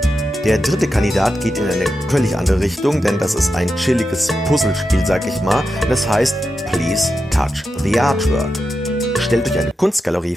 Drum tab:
HH |x-x-x-x-x-x-x-x-|x-x-x-x-x-x-x-x-|x-x-x-x-x-x-x-x-|x-x-x-x-x-x-x-x-|
SH |xxxxxxxxxxxxxxxx|xxxxxxxxxxxxxxxx|xxxxxxxxxxxxxxxx|xxxxxxxxxxxxxxxx|
SD |----r-------r---|----r-------r---|----r-r-----r---|----r-------r---|
BD |o-----o---------|o-----o---------|o-----o---------|o-----o---------|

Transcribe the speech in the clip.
Der dritte Kandidat geht in eine völlig andere Richtung, denn das ist ein chilliges Puzzlespiel, sag ich mal, und das heißt Please Touch the Artwork. Stellt euch eine Kunstgalerie